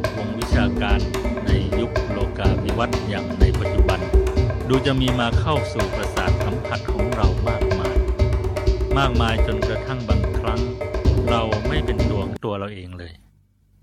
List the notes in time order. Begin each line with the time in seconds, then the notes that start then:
0.04 bombo rim, djembe slap, shekere
0.17 cowbell, high conga, shekere
0.28 bombo rim, high conga, djembe tone
0.41 djembe slap
0.51 bombo low, cowbell, djembe slap, high conga, djembe tone, low conga, djembe bass, shekere
0.65 high conga
0.76 djembe slap, djembe tone
0.88 cowbell, high conga, djembe bass, shekere
0.99 djembe tone, shekere
1.14 djembe slap, high conga
1.24 bombo rim, cowbell, high conga, djembe tone
1.37 bombo rim, high conga
1.47 bombo low, djembe slap, high conga, djembe tone, djembe bass, low conga, shekere
1.60 djembe slap, high conga, shekere
1.72 cowbell, djembe slap, djembe tone, shekere
1.85 bombo rim, djembe slap
1.96 bombo rim, djembe slap, djembe tone, high conga, shekere
2.10 cowbell, high conga
2.21 djembe slap, djembe tone, high conga
2.45 bombo rim, bombo low, cowbell, djembe slap, high conga, djembe tone, low conga, djembe bass, shekere
2.58 bombo rim, high conga
2.69 bombo rim, djembe slap, djembe tone
2.82 cowbell, high conga
2.93 bombo rim, djembe slap, djembe bass, low conga, shekere
3.06 djembe bass, low conga
3.16 cowbell, djembe slap, high conga, shekere
3.30 bombo rim, djembe slap, high conga, shekere
3.41 bombo low, djembe slap, djembe bass, shekere
3.54 djembe slap
3.65 cowbell, djembe tone, shekere
3.78 djembe bass
3.89 bombo rim, djembe slap, shekere
4.02 cowbell, shekere
4.13 bombo rim, djembe tone, djembe bass
4.27 djembe slap
4.37 bombo low, cowbell, djembe slap, djembe bass, shekere
4.50 bombo rim
4.61 djembe slap, djembe tone
4.74 cowbell, djembe slap, shekere
4.85 shekere
4.97 djembe tone
5.08 bombo rim, cowbell, djembe slap, djembe tone
5.21 bombo rim
5.32 bombo low, djembe slap, djembe tone, djembe bass, shekere
5.56 cowbell, djembe slap, djembe tone, shekere
5.79 bombo rim, djembe slap, shekere
5.93 cowbell, djembe tone, shekere
6.03 bombo rim, djembe slap, djembe tone
6.17 djembe slap
6.27 bombo low, cowbell, djembe slap, djembe tone, djembe bass, shekere
6.40 bombo rim, djembe slap
6.52 djembe slap, djembe tone
6.65 cowbell, shekere
6.75 shekere
6.88 djembe tone
6.99 bombo rim, cowbell, djembe tone
7.12 bombo rim, djembe slap
7.23 bombo low, djembe slap, djembe bass, shekere
7.37 djembe tone
7.47 cowbell, djembe tone, shekere
7.61 djembe tone
7.71 bombo rim, djembe tone, shekere
7.84 cowbell, djembe slap, shekere
7.96 bombo rim, djembe bass
8.08 djembe slap, djembe tone
8.19 bombo low, cowbell, djembe slap, djembe tone, djembe bass, shekere
8.33 djembe tone
8.44 djembe slap, djembe tone
8.56 cowbell, djembe slap, shekere
8.67 djembe bass, shekere
8.81 djembe tone
8.91 bombo rim, cowbell, djembe tone
9.04 bombo rim, djembe tone
9.15 bombo low, djembe tone, djembe bass, shekere
9.28 djembe slap
9.38 cowbell, djembe slap, djembe tone, djembe bass
9.52 djembe tone
9.62 bombo rim, djembe slap, djembe tone, shekere
9.76 bombo rim, cowbell
9.86 djembe slap, shekere
10.00 bombo rim, djembe slap, shekere
10.10 bombo rim, bombo low, cowbell, djembe bass, shekere
10.23 bombo rim, djembe tone
10.34 djembe slap, djembe tone
10.47 bombo rim, cowbell, djembe tone
10.57 djembe tone, shekere
10.81 cowbell, djembe slap, djembe tone
10.94 bombo rim, djembe tone, shekere
11.05 bombo low, djembe slap, djembe tone, low conga, djembe bass, shekere
11.17 high conga, djembe tone
11.27 cowbell, djembe slap, djembe tone, shekere
11.41 high conga
11.52 bombo rim, shekere
11.64 cowbell, high conga, djembe tone, shekere
11.75 bombo rim, high conga, djembe tone
11.88 djembe slap, djembe tone
11.98 bombo low, cowbell, djembe slap, high conga, djembe tone, low conga, djembe bass, shekere
12.12 high conga
12.22 djembe slap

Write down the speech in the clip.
วงวิชาการในยุคโลกาภิวัตน์อย่างในปัจจุบันดูจะมีมาเข้าสู่ประสาทสัมผัสของเรามากมายมากมายจนกระทั่งบางครั้งเราไม่เป็นตัวของตัวเราเองเลย